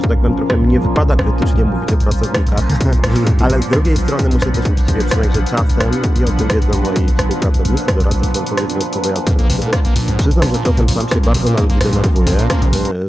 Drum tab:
HH |----------------|xxxxxxxxxxxxxxxx|xxxxxxxxxxxxxxxx|xxxxxxxxxxxxxxxx|
SD |----r-----r-----|----r-----r-----|r-----r-----r---|--r-----r-----r-|
BD |o---o---o-o-o---|o---o---o---o---|o---o---o-o-o---|o---o---o---o---|

HH |xxxxxxxxxxxxxxxx|xxoxxxoxxxoxxxox|xxoxxxoxxxoxxxox|
SD |----r-----r-----|----r-----r-----|r-----r-----r---|
BD |o---o-----------|o---o---o---o---|o---o---o-o-o---|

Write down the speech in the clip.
że tak powiem, trochę mi nie wypada krytycznie mówić o pracownikach, ale z drugiej strony muszę też uczciwie przyznać, że czasem, i o tym wiedzą moi współpracownicy, doradcy, członkowie Związkowej Alternatywy, przyznam, że czasem sam się bardzo na ludzi denerwuję, y,